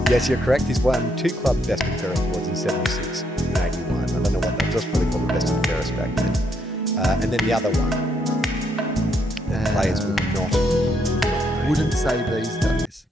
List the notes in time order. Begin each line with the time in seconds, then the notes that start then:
Already playing: E1 E3 G#3 D#4 F#4 G#4
0.06 finger snap, kick, closed hi-hat, low woodblock, shaker
0.24 closed hi-hat, shaker
0.59 E1, closed hi-hat, shaker
0.76 kick, closed hi-hat, shaker
0.94 closed hi-hat, low woodblock, shaker
1.29 closed hi-hat, shaker
1.46 B1, kick, closed hi-hat, shaker
1.64 closed hi-hat, shaker
1.80 E1, finger snap, low woodblock
1.98 shaker
2.14 E3 G#3 D#4 F#4, kick, closed hi-hat, shaker
2.34 closed hi-hat, shaker
2.66 E3 G#3 D#4, closed hi-hat, low woodblock, shaker
2.71 F#4
2.85 finger snap, kick, closed hi-hat, shaker
3.03 closed hi-hat, shaker
3.38 E1, closed hi-hat, shaker
3.55 kick, closed hi-hat, low woodblock, shaker
3.73 closed hi-hat, shaker
3.90 B1
4.08 closed hi-hat, shaker
4.25 kick, closed hi-hat, shaker
4.43 closed hi-hat, low woodblock, shaker
4.59 G#1, finger snap
4.78 shaker
4.93 B1 E3 A3 B3 C#4 E4 A4, kick, closed hi-hat, shaker
5.12 closed hi-hat, shaker
5.29 low woodblock
5.44 E3 B3 C#4, closed hi-hat, shaker
5.50 A4
5.64 finger snap, kick, closed hi-hat, shaker
5.82 closed hi-hat, shaker
6.17 B1, closed hi-hat, low woodblock, shaker
6.34 kick, closed hi-hat, shaker
6.52 closed hi-hat, shaker
6.87 closed hi-hat, shaker
7.04 F#1, kick, closed hi-hat, low woodblock, shaker
7.22 closed hi-hat, shaker
7.39 B1, finger snap
7.57 shaker
7.72 D#3 G#3 B3 C#4 G#4, kick, closed hi-hat, shaker
7.92 closed hi-hat, low woodblock, shaker
8.25 D#3 B3 C#4, closed hi-hat, shaker
8.30 G#4
8.44 finger snap, kick, closed hi-hat, shaker
8.61 closed hi-hat, shaker
8.78 low woodblock
8.96 A1, closed hi-hat, shaker
9.13 kick, closed hi-hat, shaker
9.31 closed hi-hat, shaker
9.47 E1
9.66 closed hi-hat, low woodblock, shaker
9.82 E1, closed hi-hat, shaker
10.01 closed hi-hat, shaker
10.17 E1, finger snap
10.36 closed hi-hat, shaker
10.51 E1 E3 G#3 D#4 F#4 G#4 B4 D#5 G#6, kick, closed hi-hat, crash, shaker
10.70 closed hi-hat, high conga, shaker
10.87 low conga
11.03 E3 G#3 D#5, closed hi-hat, shaker
11.08 F#4
11.22 G#4, finger snap, kick, closed hi-hat, low woodblock, shaker
11.40 closed hi-hat, shaker
11.75 E1, closed hi-hat, low conga, shaker
11.92 F#4, kick, closed hi-hat, shaker
12.09 closed hi-hat, low woodblock, shaker
12.27 low conga
12.44 closed hi-hat, shaker
12.62 B1 E4, kick, closed hi-hat, shaker
12.79 closed hi-hat, shaker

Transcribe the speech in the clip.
Yes, you're correct. He's won two club best and fairest awards in 76 and 81. I don't know what that was just probably called the best and fairest back then. Uh, and then the other one that players Uh, would not would not name. Wouldn't would not- say these days.